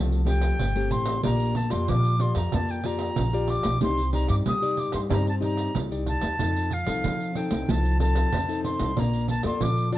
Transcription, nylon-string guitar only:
Already playing: F3 A3 C4 G4
0.25 A3 C4 G4
0.59 C3
0.76 A3 C4 G4
1.23 A#3 F4 G4 D5
1.70 F4 G4 D5
1.88 F3
2.20 F4 G4 D5
2.53 A#3
2.85 F4 G4 D5
3.17 F3
3.33 F4 G4 D5
3.81 C4 D#4 G4 D5
4.12 D#4 G4 D5
4.45 G3
4.62 D#4 G4 D5
5.09 C4 D#4 G4 D5
5.41 D#4 G4 D5
5.75 G3
5.91 D#4 G4 D5
6.39 F3 C4 D#4 A4
6.86 C4 D#4 A4
7.04 C3
7.35 C4 D#4 A4
7.68 F3
7.99 C4 D#4 A4
8.32 C3
8.48 C4 D#4 A4
8.96 A#3 F4 D5
9.43 F4 A4 D5
9.60 F3
9.92 F4 D5

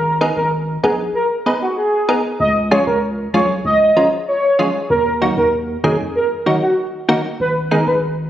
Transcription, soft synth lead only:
Already playing: A#4
0.36 A#4
0.83 G#4
1.15 A#4
1.62 F#4
1.77 G#4
2.40 D#5
2.72 C#5
2.87 A#4
3.34 C#5
3.65 D#5
4.28 C#5
4.90 A#4
5.37 A#4
5.84 G#4
6.16 A#4
6.62 F#4
7.41 B4
7.72 A#4
7.88 B4

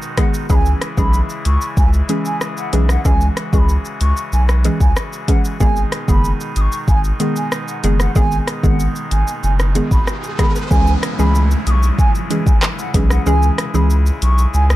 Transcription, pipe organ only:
Already playing: B2 D#3 G#3 D#4 F#4
0.50 C#3 E3 E4 G#4
3.05 F#4
5.60 B2 D#3 G#3 D#4
10.71 C#3 G#3 E4 G#4

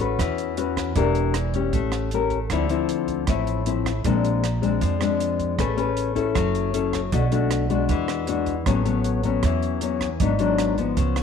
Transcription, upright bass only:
Already playing: A1
0.19 E2
0.96 E1
1.73 A1
2.51 D2
3.28 A1
4.05 A#1
4.82 F2
5.59 A1
6.35 F#1
7.13 B1
7.89 E2
8.66 A1
9.43 E2
10.20 G#1
10.97 C#2

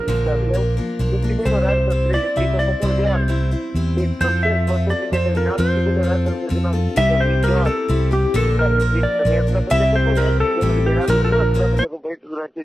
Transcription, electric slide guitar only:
Already playing: A#4
1.46 C5
1.69 C5
2.14 D5
2.37 E5
2.59 D5
3.07 C5
4.21 C5
4.43 E5
4.90 D5
5.13 C5
5.37 A#4
5.60 C5
6.97 E5
7.20 C5
7.44 A#4
7.66 A4
8.13 G4
8.36 A4
8.59 A#4
9.03 D5
9.71 E5
9.96 C5
10.17 A#4
10.40 A4
10.86 G4
11.10 A#4
11.25 A4
11.32 A#4
11.79 D5

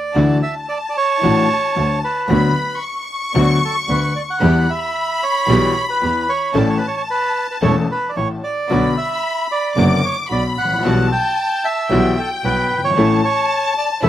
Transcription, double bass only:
0.15 D2
1.22 A1
1.76 D2
2.28 D2
3.35 D2
3.88 D2
4.41 E2
5.47 B1
6.01 E2
6.54 A1
7.62 E1
8.16 A1
8.70 B1
9.77 F#1
10.30 B1
10.58 A1
10.84 B1
11.90 B1
12.44 B1
12.70 G1
12.96 A1
14.03 E1

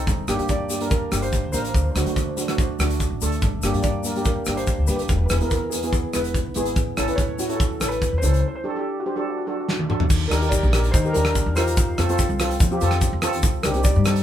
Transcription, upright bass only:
0.07 G1
0.28 G1
0.39 G2
1.12 G1
1.44 D2
1.53 A1
1.74 D2
1.95 D2
2.05 D3
2.79 D2
3.10 A1
3.22 D2
3.42 G1
3.63 G1
3.73 G2
4.47 G1
4.78 D2
4.89 G1
5.09 E1
5.30 E1
5.41 E2
6.14 E1
6.46 B1
6.56 G#1
6.76 A1
6.98 A1
7.08 A2
7.81 A1
8.13 E2
8.23 C#2
10.10 D#2
10.32 D#2
10.63 A#1
10.94 D#3
11.15 D#2
11.46 E2
11.77 F2
11.98 F2
12.29 C2
12.60 F3
12.81 F2
13.13 F2
13.43 C2
13.65 C2
13.96 G2

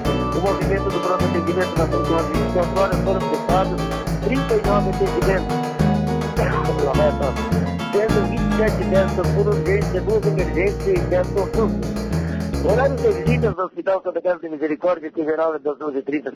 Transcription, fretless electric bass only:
0.05 B1
0.63 B1
1.20 F#2
1.77 B1
2.34 A#1
2.92 A#1
3.49 A1
4.07 A1
4.64 G#1
5.22 G#1
5.79 D#2
6.36 B1
6.94 C#2
7.51 F2
8.09 A#1
8.38 G#1
8.67 A#1
8.95 D2
9.24 D#2
9.66 D#2
9.82 A#1
10.23 D#3
10.38 A#1
10.96 B1
11.53 A#1
11.96 A#1
12.11 E2
12.53 C#2
12.68 D#2
13.26 D#2

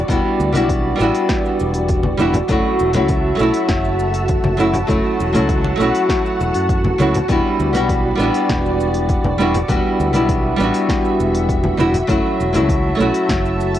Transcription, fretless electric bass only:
0.09 E1
0.40 D2
0.56 B1
1.00 A1
1.61 E1
2.21 E1
2.50 F#1
2.81 E1
2.95 C#2
3.40 B1
3.69 F#1
4.45 F#1
4.89 F#1
5.20 E1
5.35 C#2
5.80 B1
6.41 E1
6.55 F#2
7.00 C#2
7.29 E1
7.60 D2
7.74 B1
8.19 A1
8.50 E1
9.25 E1
9.69 E1
10.00 D2
10.15 B1
10.59 A1
11.20 E1
11.80 E1
12.09 F#1
12.40 E1
12.55 C#2
13.00 B1
13.29 F#1

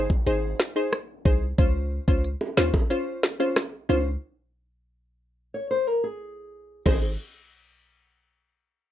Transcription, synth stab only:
Already playing: D#4 G#4 C5
0.26 D#4 G#4 C5
0.76 D#4 G#4 C5
1.25 D#4 G#4 C5
1.58 C#4 F4 C5
2.08 C#4 F4 C5
2.57 C#4 F4 C5
2.90 C#4 F4 C5
3.40 C#4 F4 C5
3.89 C#4 F4 C5
6.86 D#4 G#4 C5

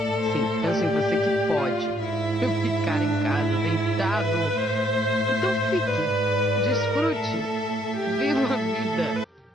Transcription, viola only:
Already playing: A4
0.68 G4
1.56 F4
2.01 E4
2.88 D4
3.30 E4
4.15 B4
4.57 C5
5.86 B4
6.71 A#4
7.13 A4
7.96 G4
8.36 A4
9.16 B4

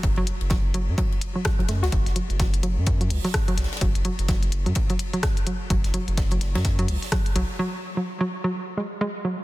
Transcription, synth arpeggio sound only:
0.17 F#3
0.51 F#3
0.74 F#3
0.98 F#3
1.35 F#3
1.45 F#3
1.59 F#3
1.69 A3
1.83 F#4
2.16 F#3
2.40 F#3
2.63 F#3
3.01 F#3
3.25 F#3
3.48 F#3
3.81 F#3
4.05 F#3
4.29 F#3
4.66 F#3
4.90 F#3
5.13 F#3
5.47 F#3
5.70 F#3
5.94 F#3
6.32 F#3
6.55 F#3
6.79 F#3
7.12 F#3
7.36 F#3
7.59 F#3
7.97 F#3
8.21 F#3
8.44 F#3
8.77 G#3
9.01 G#3
9.25 F#3

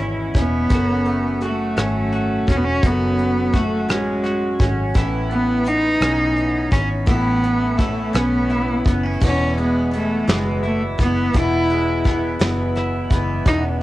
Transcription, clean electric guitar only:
Already playing: E2 G#3 C#4
0.00 E4
0.35 C#4
0.71 F#2 F#4
1.06 A3
1.43 F#4
1.77 C#4
2.13 F#4
2.48 C#4
2.83 F#2 F#4
3.54 F#4
3.89 C#4
4.23 F#4
4.60 C#4
4.96 E4
5.30 B3
6.01 C#4
6.73 C#4
7.08 A2 E4
7.43 B3
7.78 E4
8.14 C#4
8.50 E4
8.86 B3
9.03 C#4
9.21 E2
9.57 G#3
9.92 B3
10.27 E3
10.63 E4
11.00 B3
11.35 E2
11.71 G#3
12.06 B3
12.41 E3
12.76 E4
13.12 B3
13.48 E2

